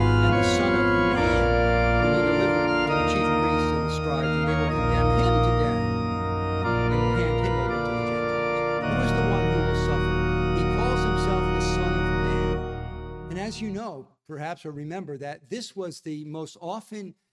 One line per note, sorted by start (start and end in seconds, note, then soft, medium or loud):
0.00 0.29 G#1 medium
0.00 0.29 G#2 medium
0.00 1.11 B3 medium
0.00 1.11 F4 medium
0.00 0.29 F5 loud
0.32 1.14 F2 medium
0.32 1.14 C#5 loud
1.17 2.00 A#1 medium
1.17 2.00 A#2 medium
1.17 2.85 A#3 medium
1.17 2.85 F4 medium
1.17 1.99 D5 loud
2.01 2.85 D3 medium
2.01 2.64 D5 loud
2.67 2.85 F5 loud
2.89 3.76 D#2 medium
2.89 3.76 D#3 medium
2.89 4.67 A#3 soft
2.89 4.67 D#4 medium
2.89 4.20 D#5 loud
3.78 4.67 D#2 medium
4.23 4.43 F5 loud
4.48 4.67 C#5 medium
4.70 5.63 A#1 medium
4.70 5.63 A#2 medium
4.70 6.61 A#3 soft
4.70 6.61 D#4 soft
4.70 6.61 D#5 loud
5.65 6.62 F#2 medium
6.64 7.66 A#1 medium
6.64 7.67 A#2 medium
6.64 8.77 A#3 soft
6.64 8.77 F4 soft
6.64 6.87 D5 medium
6.91 7.13 B4 medium
7.15 7.38 A#4 medium
7.43 7.66 B4 medium
7.70 8.78 D3 soft
7.70 8.79 D5 medium
8.82 12.52 D#1 medium
8.82 12.52 D#2 medium
8.82 12.52 A#2 soft
8.82 12.53 F#3 medium
8.82 12.52 A#3 soft
8.82 12.52 D#4 soft
8.82 12.53 F#4 medium
8.82 12.52 D#5 medium